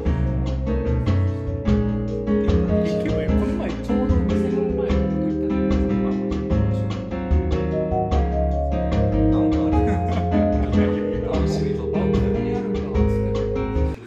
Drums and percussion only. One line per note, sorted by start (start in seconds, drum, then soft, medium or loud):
0.06 kick medium
0.06 closed hi-hat soft
0.26 closed hi-hat soft
0.46 cross-stick soft
0.46 closed hi-hat soft
0.66 kick soft
0.66 closed hi-hat soft
0.86 kick medium
0.86 closed hi-hat soft
1.06 cross-stick medium
1.06 closed hi-hat soft
1.27 closed hi-hat soft
1.47 kick soft
1.47 closed hi-hat soft
1.67 kick medium
1.67 cross-stick medium
1.67 closed hi-hat soft
1.88 closed hi-hat soft
2.07 closed hi-hat soft
2.28 kick soft
2.28 closed hi-hat soft
2.48 kick medium
2.48 cross-stick medium
2.48 closed hi-hat soft
2.68 closed hi-hat soft
2.88 closed hi-hat soft
3.08 kick soft
3.08 cross-stick medium
3.08 closed hi-hat soft
3.28 kick medium
3.28 closed hi-hat soft
3.48 closed hi-hat soft
3.69 cross-stick medium
3.69 closed hi-hat soft
3.88 kick soft
3.88 closed hi-hat soft
4.09 kick medium
4.09 closed hi-hat soft
4.29 cross-stick medium
4.29 closed hi-hat soft
4.50 closed hi-hat soft
4.69 kick soft
4.69 closed hi-hat soft
4.89 kick medium
4.89 cross-stick medium
4.89 closed hi-hat soft
5.10 closed hi-hat soft
5.30 closed hi-hat soft
5.50 kick soft
5.50 closed hi-hat soft
5.70 kick medium
5.70 cross-stick medium
5.70 closed hi-hat medium
5.90 closed hi-hat soft
6.11 closed hi-hat soft
6.31 kick soft
6.31 cross-stick medium
6.31 closed hi-hat soft
6.51 kick medium
6.51 closed hi-hat soft
6.71 closed hi-hat soft
6.90 cross-stick medium
6.90 closed hi-hat soft
7.11 kick soft
7.11 closed hi-hat soft
7.30 kick medium
7.30 closed hi-hat soft
7.51 cross-stick medium
7.51 closed hi-hat soft
7.71 closed hi-hat soft
7.91 kick soft
7.91 closed hi-hat soft
8.11 kick medium
8.11 cross-stick medium
8.11 closed hi-hat soft
8.31 closed hi-hat soft
8.51 closed hi-hat soft
8.71 kick soft
8.71 closed hi-hat soft
8.91 kick medium
8.91 cross-stick medium
8.91 closed hi-hat soft
9.12 closed hi-hat soft
9.31 closed hi-hat soft
9.52 kick soft
9.52 cross-stick medium
9.52 closed hi-hat soft
9.72 kick medium
9.72 closed hi-hat soft
9.92 closed hi-hat soft
10.11 cross-stick medium
10.11 closed hi-hat soft
10.32 kick soft
10.32 closed hi-hat soft
10.52 kick medium
10.52 closed hi-hat soft
10.72 cross-stick medium
10.72 closed hi-hat soft
10.92 closed hi-hat soft
11.13 kick soft
11.13 closed hi-hat soft
11.33 kick medium
11.33 cross-stick medium
11.33 closed hi-hat soft
11.53 closed hi-hat soft
11.74 closed hi-hat soft
11.94 kick soft
11.94 closed hi-hat soft
12.13 kick medium
12.13 cross-stick medium
12.13 closed hi-hat soft
12.34 closed hi-hat soft
12.54 closed hi-hat soft
12.74 kick soft
12.74 cross-stick medium
12.74 closed hi-hat soft
12.95 kick medium
12.95 closed hi-hat soft
13.14 closed hi-hat soft
13.35 cross-stick medium
13.35 closed hi-hat soft
13.55 kick soft
13.55 closed hi-hat soft
13.75 kick medium
13.75 closed hi-hat soft